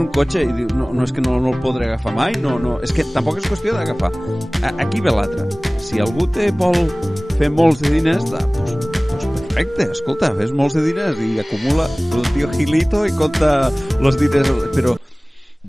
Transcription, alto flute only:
Already playing: D4
0.14 E4
0.42 E4
0.88 F4
0.97 E4
1.06 D4
1.15 E4
2.35 A4
2.90 G4
3.17 G4
3.45 A4
3.72 G4
4.00 A4
4.27 A4
4.55 F4
5.10 A#4
5.51 G4
5.92 F4
6.75 A4
7.30 G4
7.58 G4
7.85 A4
8.13 G4
8.68 A4
9.23 G4
9.50 A4
9.64 A#4
10.06 A4
10.60 G4
10.74 A4
11.15 G4
11.98 F4
12.25 F4
12.53 F4
12.80 E4
13.63 G4
13.90 A4

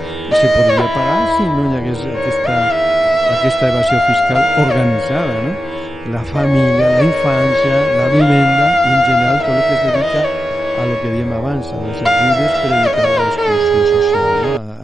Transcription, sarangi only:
0.32 D#5
0.69 C#5
0.80 E4
2.16 C#5
2.46 F5
2.71 E5
3.89 F5
4.35 F5
4.70 C#5
6.35 D#5
6.44 C#5
6.79 D#5
7.00 C#5
8.21 F5
9.41 E5
9.87 D#5
9.95 C#5
10.01 D#5
10.24 C#5
12.05 F5
12.31 E5
12.54 E5
12.71 F5
12.85 C#5
12.95 D#5
13.04 C#5
13.19 A#4
13.38 G#4
14.14 A#4
14.43 G#4

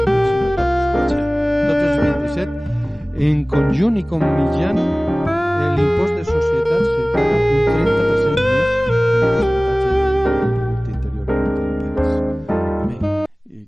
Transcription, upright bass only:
0.06 A#1
0.24 G#1
0.40 F1
0.58 C2
1.10 G#1
1.62 C2
2.14 D2
2.66 A#1
2.83 G#1
3.01 F1
3.18 C2
3.70 D2
4.21 D#2
4.73 F2
4.90 D#2
5.08 C#2
5.25 G2
5.76 F2
6.28 D#2
6.79 C2
7.31 A#1
7.83 G#1
8.34 G1
8.86 A#1
9.38 C2
9.90 C#2
10.42 A#1
10.93 C2
11.45 D2
11.97 D#2
12.49 F2
12.67 D#2
12.84 C2
13.00 G2

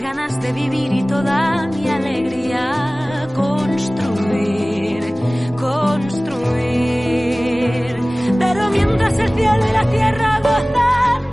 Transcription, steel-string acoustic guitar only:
0.29 C3
0.60 C4
0.90 G3
1.22 E4
1.52 G2
1.84 C4
2.14 E4
2.46 C4
2.76 C3
3.07 C4
3.38 G3
3.69 E4
3.98 G2
4.30 C4
4.61 E4
4.92 C4
5.21 B2
5.53 B3
5.82 G3
6.13 E4
6.43 B2
6.75 B3
7.06 E4
7.36 B3
7.66 B2
7.97 B3
8.27 G3
8.59 E4
8.88 B2
9.20 B3
9.50 A2
9.80 B2
10.11 C3
10.43 C4
10.74 E4

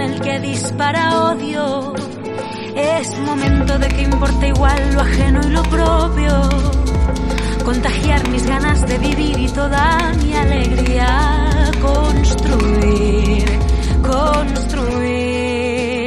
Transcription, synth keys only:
Already playing: G#2 D#3
0.00 F#3 A#3 C4
3.43 C#3 F3
3.48 G#3 C4
4.52 C#3 F3
4.57 G#3 C4
5.17 C#3 F3
5.22 G#3 C4
6.25 C#3 F3
6.31 G#3 C4
6.91 D#3 F#3
6.96 A#3 C4
7.99 D#3 F#3
8.05 A#3 C4
8.65 D#3 F#3
8.70 A#3 C4
9.73 D#3 F#3
9.79 A#3 C4
10.39 C#3 F3
10.44 G#3 C4
11.47 C#3 F3
11.53 G#3 C4
12.12 C#3 F3
12.18 G#3 C4
13.21 C#3 F3
13.26 G#3 C4
13.86 D#3 F#3
13.92 A#3 C4

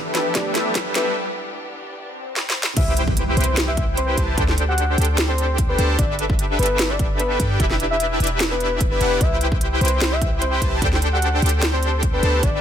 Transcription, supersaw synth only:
Already playing: D4 G4 A4 B4 E5
0.15 D4 G4 A4 B4 E5
0.35 D4 G4 A4 B4 E5
0.95 D4 G4 A4 B4 E5
2.77 E4 G4 B4 C5 G5
3.37 E4 G4 B4 C5 G5
4.18 E4 G4 B4 C5 A5
4.38 D4 G4 A4 C5 G5
4.98 D4 G4 A4 C5 G5
5.79 D4 G4 A4 C5 A5
5.99 D4 G4 A4 B4 E5
6.59 D4 G4 A4 B4 E5
7.40 D4 G4 A4 B4 G5
7.60 D4 E4 G4 B4 E5
8.20 D4 E4 G4 B4 E5
9.01 D4 E4 G4 B4 F#5
9.21 E4 G4 B4 C5 G5
9.81 E4 G4 B4 C5 G5
10.62 E4 G4 B4 C5 A5
10.82 D4 G4 A4 C5 G5
11.42 D4 G4 A4 C5 G5
12.23 D4 G4 A4 C5 A5
12.43 D4 G4 A4 B4 E5

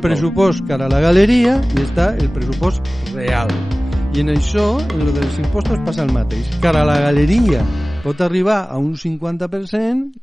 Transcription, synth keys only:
Already playing: A#2 D3 F3 A#3
0.04 C4
0.26 A#3
0.48 F3
0.69 D3
0.90 G2
1.12 F3
1.34 G3
1.56 A#3
1.77 D4
1.99 A#3
2.20 G3
2.42 F3
2.64 C3
2.84 D#3
3.06 G3
3.28 C4
3.50 D#4
3.72 C4
3.93 G3
4.15 D#3
4.37 D3
4.59 F3
4.78 A3
5.00 D4
5.22 D5
5.44 D4
5.65 A3
5.87 F3
6.09 A#2
6.31 D3
6.52 F3
6.74 A#3
6.95 C4
7.17 A#3
7.39 F3
7.60 D3 F3 A3 D4

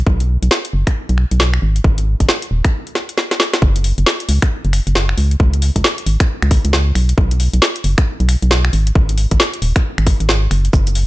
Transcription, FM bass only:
0.07 B1
0.43 B1
0.73 F#1
1.09 B1
1.32 B1
1.62 G#1
1.84 G#1
2.20 G#1
2.51 D#1
3.62 F#1
3.98 F#1
4.29 C#2
4.65 F#1
4.87 F#1
5.18 C#2
5.40 C#2
5.76 C#2
6.06 G#1
6.42 C#2
6.65 C#2
6.95 B1
7.18 B1
7.54 B1
7.84 F#1
8.20 B1
8.42 B1
8.73 G#1
8.95 G#1
9.31 G#1
9.62 D#1
9.98 G#1
10.20 G#1
10.51 F#1
10.73 F#1

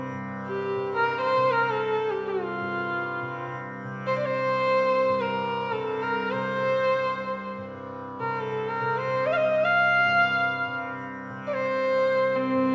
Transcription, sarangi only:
0.47 G4
0.96 A#4
1.21 C5
1.51 A#4
1.70 A4
2.10 G4
2.28 F4
4.07 C5
4.18 D5
4.26 C5
5.20 A#4
5.72 A4
6.03 A#4
6.31 C5
8.20 A#4
8.41 A4
8.68 A#4
8.98 C5
9.26 D#5
9.33 F5
9.37 D#5
9.65 F5
11.47 D5
11.54 C5
12.36 C4

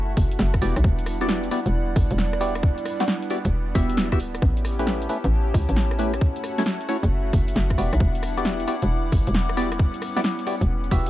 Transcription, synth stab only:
0.62 B3 E4 F#4 G4 D5
1.21 B3 E4 F#4 G4 D5
1.51 B3 E4 F#4 G4 D5
2.41 B3 E4 F#4 G4 D5
3.00 B3 E4 F#4 G4 D5
3.30 B3 E4 F#4 G4 D5
3.75 B3 E4 F#4 G4 E5
4.12 B3 E4 F#4 G4 E5
4.79 A3 C#4 E4 G4 B4
5.09 A3 C#4 E4 G4 B4
5.99 A3 C#4 E4 G4 B4
6.58 A3 C#4 E4 F#4 C#5
6.89 A3 C#4 E4 F#4 C#5
7.78 B3 E4 F#4 G4 D5
8.37 B3 E4 F#4 G4 D5
8.68 B3 E4 F#4 G4 D5
9.57 B3 E4 F#4 G4 D5
10.17 B3 E4 F#4 G4 D5
10.47 B3 E4 F#4 G4 D5
10.91 B3 E4 F#4 G4 E5

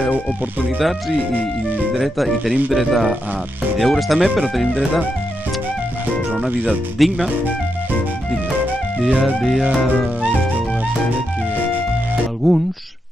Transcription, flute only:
Already playing: G5
0.56 C5
0.70 D#5
1.02 F5
1.31 F5
1.63 D5
1.78 C5
1.94 D5
2.27 D5
2.72 D5
2.86 D5
3.03 D5
3.80 G5
3.95 F5
4.09 D#5
4.25 C5
4.40 G5
4.57 F5
4.72 D#5
4.87 C5
5.02 G5
5.16 F5
5.31 D#5
5.48 C5
5.62 G5
5.78 F5
5.93 F5
6.08 C5
6.24 A#4
7.45 G5
7.60 F5
7.74 F5
7.89 C5
8.05 G5
8.22 F5
8.37 D#5
8.51 C5
8.66 G5
8.82 F5
8.98 D#5
9.13 C5
9.28 G5
9.43 F5
9.59 F5
9.74 C5
9.88 G4
10.21 A#5
10.35 G5
10.52 A#5
10.66 G5
10.81 A#5
10.97 G5
11.12 A#5
11.26 G5
11.41 F5

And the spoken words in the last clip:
oportunitats i, i, i, dret a, i tenim dret a, a, i deures també, però tenim dret a, a posar una vida digna, mm. digna. Deia, deia Gustavo García que alguns